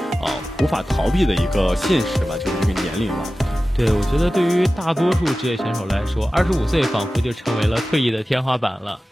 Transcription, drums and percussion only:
0.12 kick loud
0.12 shaker medium
0.27 snare loud
0.27 clap medium
0.27 closed hi-hat medium
0.27 shaker medium
0.44 shaker medium
0.59 kick loud
0.75 shaker medium
0.90 kick loud
0.90 closed hi-hat medium
0.90 shaker medium
1.06 shaker soft
1.37 kick loud
1.37 shaker medium
1.52 closed hi-hat medium
1.52 shaker medium
1.68 shaker medium
1.83 snare loud
1.83 clap loud
1.83 shaker medium
2.00 shaker medium
2.15 kick loud
2.15 closed hi-hat medium
2.15 shaker medium
2.31 shaker soft
2.47 snare medium
2.47 shaker medium
2.62 kick loud
2.62 shaker medium
2.77 snare loud
2.77 clap medium
2.77 closed hi-hat medium
2.77 shaker medium
2.94 shaker medium
3.25 shaker medium
3.40 kick loud
3.40 closed hi-hat medium
3.40 shaker medium
3.56 shaker soft
3.87 kick medium
3.87 shaker medium
4.02 closed hi-hat medium
4.02 shaker medium
4.18 shaker medium
4.34 shaker medium
4.50 shaker medium
4.65 kick loud
4.65 closed hi-hat medium
4.65 shaker medium
4.81 shaker medium
4.96 shaker soft
5.12 kick medium
5.12 cross-stick loud
5.12 shaker medium
5.27 snare loud
5.27 clap medium
5.27 closed hi-hat medium
5.27 shaker medium
5.44 shaker medium
5.74 shaker medium
5.90 kick loud
5.90 closed hi-hat medium
5.90 shaker medium
6.06 shaker soft
6.21 shaker soft
6.37 kick medium
6.37 shaker medium
6.52 closed hi-hat medium
6.52 shaker medium
6.68 shaker medium
6.83 snare loud
6.83 clap medium
6.83 shaker medium
7.00 shaker medium
7.15 kick loud
7.15 closed hi-hat medium
7.15 shaker medium
7.31 shaker soft
7.46 snare medium
7.46 shaker soft
7.62 kick loud
7.62 shaker medium
7.77 snare loud
7.77 clap medium
7.77 closed hi-hat medium
7.77 shaker medium
7.94 shaker medium

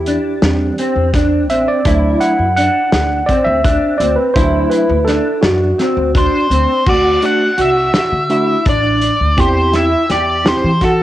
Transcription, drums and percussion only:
0.07 closed hi-hat medium
0.42 snare loud
0.42 closed hi-hat medium
0.78 closed hi-hat medium
1.14 kick loud
1.14 snare soft
1.14 closed hi-hat medium
1.50 closed hi-hat medium
1.85 kick loud
1.85 closed hi-hat loud
2.21 closed hi-hat medium
2.57 closed hi-hat medium
2.92 snare loud
2.92 closed hi-hat medium
3.29 kick medium
3.29 closed hi-hat medium
3.64 kick loud
3.64 closed hi-hat medium
4.00 closed hi-hat medium
4.36 kick loud
4.36 closed hi-hat medium
4.71 closed hi-hat medium
5.08 snare soft
5.08 closed hi-hat medium
5.43 snare loud
5.43 closed hi-hat medium
5.80 snare soft
5.80 closed hi-hat medium
6.15 kick loud
6.15 closed hi-hat medium
6.51 closed hi-hat medium
6.86 kick loud
6.86 crash medium
7.22 closed hi-hat medium
7.58 closed hi-hat medium
7.94 snare medium
7.94 closed hi-hat medium
8.30 closed hi-hat medium
8.65 kick loud
8.65 closed hi-hat medium
9.01 closed hi-hat medium
9.38 kick loud
9.38 closed hi-hat medium
9.73 snare soft
9.73 closed hi-hat medium
10.10 snare soft
10.10 closed hi-hat medium
10.46 snare loud
10.46 closed hi-hat medium
10.81 kick medium
10.81 snare soft
10.81 closed hi-hat medium

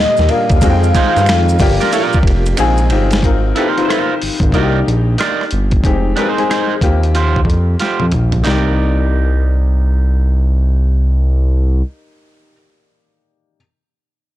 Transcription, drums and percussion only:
0.17 snare soft
0.17 maracas medium
0.29 ride medium
0.50 kick loud
0.50 ride soft
0.50 maracas soft
0.61 kick loud
0.61 ride medium
0.61 maracas medium
0.83 maracas soft
0.95 kick medium
0.95 snare soft
0.95 ride medium
0.95 maracas soft
1.16 snare soft
1.16 ride soft
1.16 maracas medium
1.26 finger snap medium
1.26 maracas medium
1.29 finger snap loud
1.29 snare loud
1.29 ride medium
1.49 maracas medium
1.59 kick loud
1.59 open hi-hat medium
1.59 ride medium
1.59 maracas soft
1.81 snare soft
1.81 ride soft
1.81 maracas soft
1.92 ride medium
1.92 maracas medium
2.13 kick medium
2.13 maracas soft
2.23 kick medium
2.27 ride soft
2.46 ride soft
2.46 maracas medium
2.57 finger snap medium
2.57 ride medium
2.57 maracas medium
2.78 maracas medium
2.90 ride medium
3.11 snare loud
3.11 ride soft
3.11 maracas soft
3.23 kick loud
3.23 closed hi-hat medium
3.56 cross-stick soft
3.56 closed hi-hat medium
3.78 cross-stick soft
3.78 closed hi-hat soft
3.90 cross-stick loud
3.90 closed hi-hat medium
4.22 open hi-hat soft
4.40 kick loud
4.40 closed hi-hat soft
4.52 kick medium
4.52 closed hi-hat medium
4.88 closed hi-hat medium
5.18 cross-stick loud
5.18 closed hi-hat medium
5.41 cross-stick soft
5.51 closed hi-hat medium
5.71 kick medium
5.71 closed hi-hat soft
5.84 kick loud
5.84 closed hi-hat medium
6.17 cross-stick soft
6.17 closed hi-hat medium
6.38 cross-stick soft
6.38 closed hi-hat soft
6.51 cross-stick loud
6.51 closed hi-hat medium
6.81 kick medium
6.81 closed hi-hat medium
7.03 closed hi-hat soft
7.15 closed hi-hat medium
7.36 kick medium
7.45 kick medium
7.50 closed hi-hat soft
7.80 snare soft
7.80 closed hi-hat medium
8.00 high tom soft
8.12 closed hi-hat medium
8.12 mid tom medium
8.32 closed hi-hat soft
8.32 floor tom medium
8.45 snare medium
8.45 clap medium

